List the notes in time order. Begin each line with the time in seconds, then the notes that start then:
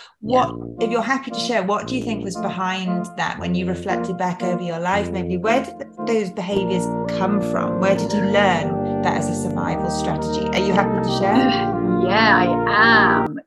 0.25 A#1
0.78 F3 A#3 F4 D5
1.30 F3 A#3 F4 D5
1.83 A#1
2.35 F3 A3 F4 D#5
2.86 F3 A3 F4 D#5
3.38 F2
3.89 F3 A#3 F4 D5
4.40 F3 A#3 F4 D5
4.93 F2
5.45 D#3 A3 F4 C5
5.98 D#3 A3 F4 C5
6.52 A#1 F3 A#3 D4 A#4
7.05 F3 A#3 D4 D5
7.56 A1 C5
7.96 A#4
8.08 G1 G3 A#3 D4 A#4
8.61 G3 A#3 D4 G4
9.66 D#2 G3 A#3 D#4 G4
10.18 G3 A#3 D#4 A#4
10.69 C2 A4
11.09 G4
11.21 A#1 D3 A#3 F4 G4
11.73 D3 A#3 F4
12.50 A#4
12.76 A#1 D#3 A#3 G4 A#4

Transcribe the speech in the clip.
Yeah. What, if you're happy to share, what do you think was behind that when you reflected back over your life? Maybe where did those behaviors come from? Where did you learn that as a survival strategy? Are you happy to share? Yeah, I am.